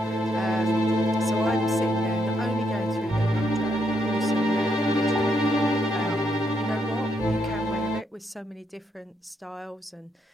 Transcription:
0.00 3.08 A2 soft
0.00 3.08 E4 soft
0.00 3.08 A4 soft
0.00 3.08 C5 soft
1.46 3.89 G5 soft
3.11 3.89 A1 soft
3.11 7.20 A2 medium
3.11 7.20 D4 medium
3.11 7.20 G4 medium
3.11 7.20 A#4 medium
5.15 7.63 G4 soft
5.15 7.63 A5 soft
7.24 8.02 A1 soft
7.24 8.02 A2 soft
7.24 8.02 E4 soft
7.24 8.02 A4 soft
7.24 8.02 C5 soft

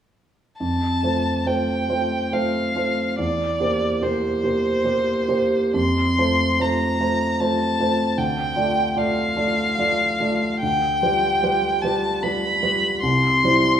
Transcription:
0.59 1.02 F2 soft
0.59 1.48 A5 medium
1.03 1.42 A3 soft
1.03 1.43 F4 soft
1.03 1.43 C5 soft
1.46 1.85 A3 soft
1.46 1.85 F4 soft
1.46 1.86 C5 soft
1.46 2.34 G5 medium
1.89 2.28 A3 soft
1.89 2.28 F4 soft
1.89 2.29 C5 soft
2.32 2.71 A3 soft
2.32 2.72 F4 soft
2.32 2.72 C5 soft
2.32 3.18 F5 medium
2.75 3.14 A3 soft
2.75 3.14 F4 soft
2.75 3.14 C5 soft
3.18 3.59 E2 soft
3.18 4.04 D5 medium
3.60 3.98 A#3 soft
3.60 3.98 G4 soft
3.60 3.98 C5 soft
4.01 4.39 A#3 soft
4.01 4.40 G4 soft
4.01 4.40 C5 soft
4.01 5.75 C5 medium
4.44 4.81 A#3 soft
4.44 4.82 G4 soft
4.44 4.82 C5 soft
4.84 5.26 A#3 soft
4.84 5.26 G4 soft
4.84 5.26 C5 soft
5.28 5.71 A#3 soft
5.28 5.71 G4 soft
5.28 5.71 C5 soft
5.74 6.16 F2 soft
5.74 6.62 C6 medium
6.18 6.56 A3 soft
6.18 6.56 F4 soft
6.18 6.56 C5 soft
6.59 6.97 A3 soft
6.59 6.97 F4 soft
6.59 6.97 C5 soft
6.59 7.42 A#5 medium
7.00 7.37 A3 soft
7.00 7.37 F4 soft
7.00 7.37 C5 soft
7.40 7.76 A3 soft
7.40 7.77 F4 soft
7.40 7.77 C5 soft
7.40 8.20 A5 medium
7.79 8.15 A3 soft
7.79 8.15 F4 soft
7.79 8.15 C5 soft
8.18 8.56 D2 soft
8.18 8.98 G5 medium
8.56 8.93 A3 soft
8.56 8.93 F4 soft
8.56 8.93 D5 soft
8.96 9.33 A3 soft
8.96 9.33 F4 soft
8.96 9.34 D5 soft
8.96 10.60 F5 medium
9.36 9.74 A3 soft
9.36 9.74 F4 soft
9.36 9.74 D5 soft
9.79 10.16 A3 soft
9.79 10.16 F4 soft
9.79 10.16 D5 soft
10.20 10.57 A3 soft
10.20 10.58 F4 soft
10.20 10.58 D5 soft
10.60 11.01 D2 soft
10.60 11.83 G5 medium
11.02 11.39 G3 soft
11.02 11.39 F4 soft
11.02 11.39 B4 soft
11.43 11.79 G3 soft
11.43 11.79 F4 soft
11.43 11.80 B4 soft
11.82 12.19 G3 soft
11.82 12.19 F4 soft
11.82 12.20 B4 soft
11.82 12.25 A5 medium
12.23 12.58 G3 soft
12.23 12.59 F4 soft
12.23 12.59 B4 soft
12.23 13.01 B5 medium
12.63 12.99 G3 soft
12.63 12.99 F4 soft
12.63 12.99 B4 soft
13.01 13.43 C2 soft
13.01 13.79 C6 medium
13.44 13.79 G3 soft
13.44 13.79 E4 soft
13.44 13.79 C5 soft

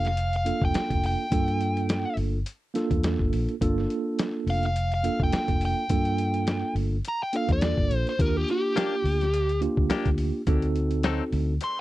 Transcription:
0.00 0.50 F1 medium
0.05 0.34 F5 medium
0.05 snare soft
0.05 closed hi-hat soft
0.17 closed hi-hat medium
0.33 0.62 F5 medium
0.33 closed hi-hat soft
0.45 1.25 A#3 medium
0.45 1.25 D4 medium
0.45 1.25 F4 medium
0.45 1.25 A4 medium
0.45 closed hi-hat medium
0.61 0.72 F1 medium
0.61 1.04 G5 medium
0.61 kick medium
0.74 snare loud
0.74 closed hi-hat medium
0.90 1.14 F1 medium
0.90 kick medium
0.90 closed hi-hat soft
1.04 2.16 G5 medium
1.04 open hi-hat medium
1.31 2.04 G2 medium
1.31 2.37 A#3 medium
1.31 2.37 D4 medium
1.31 2.37 F4 medium
1.31 2.38 A4 medium
1.31 kick loud
1.31 closed hi-hat medium
1.48 closed hi-hat soft
1.61 closed hi-hat medium
1.77 closed hi-hat soft
1.89 snare loud
1.89 closed hi-hat medium
2.17 2.41 G1 medium
2.17 open hi-hat medium
2.46 closed hi-hat medium
2.74 3.54 A#3 medium
2.74 3.54 D4 medium
2.74 3.54 F4 medium
2.74 3.54 A4 loud
2.74 snare soft
2.74 closed hi-hat medium
2.91 3.15 E2 medium
2.91 kick medium
2.91 closed hi-hat soft
3.04 snare loud
3.04 closed hi-hat medium
3.19 3.30 G1 medium
3.19 kick medium
3.32 3.45 A#1 medium
3.32 open hi-hat medium
3.49 closed hi-hat soft
3.61 3.85 G1 loud
3.61 4.66 A#3 medium
3.61 4.67 D4 medium
3.61 4.67 F4 medium
3.61 4.67 A4 loud
3.61 kick loud
3.61 closed hi-hat medium
3.78 snare soft
3.90 closed hi-hat medium
4.19 snare loud
4.19 closed hi-hat medium
4.46 5.08 F1 loud
4.46 4.64 F5 medium
4.46 open hi-hat medium
4.63 4.92 F5 medium
4.63 closed hi-hat soft
4.76 closed hi-hat medium
4.92 5.20 F5 medium
4.92 closed hi-hat soft
5.04 5.83 A#3 medium
5.04 5.83 D4 medium
5.04 5.83 F4 medium
5.04 5.84 A4 medium
5.04 closed hi-hat medium
5.20 5.31 F1 medium
5.20 5.62 G5 medium
5.20 kick medium
5.33 snare loud
5.33 closed hi-hat medium
5.48 5.72 F1 medium
5.48 kick medium
5.48 closed hi-hat soft
5.61 open hi-hat medium
5.65 6.74 G5 medium
5.89 6.62 G2 medium
5.89 6.95 A#3 medium
5.89 6.95 D4 medium
5.89 6.96 F4 medium
5.89 6.96 A4 medium
5.89 kick loud
5.89 closed hi-hat medium
6.05 closed hi-hat soft
6.18 closed hi-hat medium
6.34 closed hi-hat soft
6.47 snare loud
6.47 closed hi-hat medium
6.75 6.99 G1 medium
6.75 open hi-hat medium
7.05 7.22 A#5 medium
7.05 closed hi-hat medium
7.23 7.34 G5 medium
7.33 8.12 A#3 medium
7.33 8.12 D4 medium
7.33 8.13 F4 medium
7.33 8.13 A4 medium
7.33 7.50 F5 medium
7.33 closed hi-hat medium
7.49 7.73 E2 medium
7.49 8.06 D5 medium
7.49 kick medium
7.49 closed hi-hat soft
7.61 snare loud
7.61 closed hi-hat medium
7.77 7.88 G1 medium
7.77 kick medium
7.91 8.04 A#1 medium
7.91 closed hi-hat medium
8.07 8.21 C5 medium
8.07 closed hi-hat soft
8.19 8.43 D#2 medium
8.19 9.24 A#3 medium
8.19 9.24 D4 medium
8.19 9.25 F4 medium
8.19 9.25 G4 medium
8.19 8.37 A#4 medium
8.19 kick loud
8.19 closed hi-hat medium
8.37 8.48 G4 medium
8.48 9.60 G4 medium
8.48 closed hi-hat medium
8.76 8.94 A#3 medium
8.76 8.95 D4 medium
8.76 8.95 G4 medium
8.76 snare loud
8.76 closed hi-hat medium
9.04 9.66 D2 medium
9.04 open hi-hat medium
9.21 snare soft
9.21 closed hi-hat soft
9.34 closed hi-hat medium
9.49 closed hi-hat soft
9.61 10.40 A#3 medium
9.61 10.41 D4 medium
9.61 10.41 F4 medium
9.61 10.41 G4 loud
9.61 closed hi-hat medium
9.77 9.88 D2 medium
9.77 kick medium
9.90 10.08 A#3 medium
9.90 10.09 D4 medium
9.90 10.09 G4 medium
9.90 snare loud
9.90 closed hi-hat medium
10.05 10.30 D2 medium
10.05 kick medium
10.05 closed hi-hat soft
10.18 open hi-hat medium
10.47 11.20 D2 loud
10.47 11.53 C4 medium
10.47 11.53 D#4 medium
10.47 11.53 F#4 medium
10.47 11.53 A4 loud
10.47 kick loud
10.47 closed hi-hat medium
10.62 closed hi-hat soft
10.76 closed hi-hat medium
10.91 closed hi-hat soft
11.03 11.23 F#3 medium
11.03 11.23 C4 medium
11.03 11.23 D#4 loud
11.03 11.23 A4 loud
11.03 snare loud
11.03 closed hi-hat medium
11.32 11.57 D2 loud
11.32 open hi-hat medium
11.61 11.78 C6 medium
11.61 closed hi-hat medium

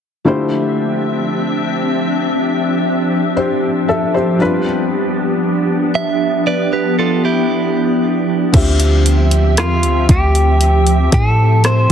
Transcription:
0.25 4.35 D3 medium
0.25 8.50 F3 medium
0.25 4.36 A3 medium
0.25 4.36 C4 medium
0.25 4.36 D4 medium
0.25 4.36 E4 medium
0.25 4.36 F4 medium
0.25 8.50 G4 medium
0.25 3.33 G4 medium
0.25 3.33 C5 medium
0.25 4.36 E5 medium
3.37 3.86 G4 soft
3.37 3.86 C5 medium
3.88 4.13 A4 medium
3.88 4.13 E5 medium
4.14 4.64 G4 medium
4.14 4.63 C5 medium
4.39 8.49 G3 medium
4.39 8.50 B3 medium
4.39 8.50 D4 medium
4.39 8.50 F4 medium
4.39 8.51 B4 medium
5.95 6.44 E5 medium
6.47 6.72 B4 medium
6.47 6.71 D5 medium
6.73 6.98 G4 medium
6.73 6.97 B4 medium
6.99 7.24 F4 medium
6.99 7.23 A4 medium
7.25 8.50 E4 medium
7.25 8.50 G4 medium
8.52 9.59 D2 loud
8.52 11.92 D3 medium
8.52 11.92 F3 medium
8.52 11.92 C4 medium
8.52 11.92 F4 medium
8.52 11.92 G4 medium
8.52 11.92 E5 medium
8.52 kick loud
8.52 closed hi-hat medium
8.52 crash medium
8.80 closed hi-hat medium
9.06 closed hi-hat medium
9.31 closed hi-hat soft
9.57 9.85 E2 medium
9.57 10.10 F4 medium
9.57 cross-stick loud
9.57 closed hi-hat medium
9.83 10.08 D2 loud
9.83 closed hi-hat soft
10.09 11.09 D2 loud
10.09 11.09 G4 medium
10.09 kick medium
10.09 closed hi-hat medium
10.35 closed hi-hat soft
10.61 closed hi-hat medium
10.87 closed hi-hat soft
11.12 11.87 A2 medium
11.12 11.65 A4 medium
11.12 kick medium
11.12 closed hi-hat medium
11.64 11.92 C5 loud
11.64 cross-stick loud
11.64 closed hi-hat medium

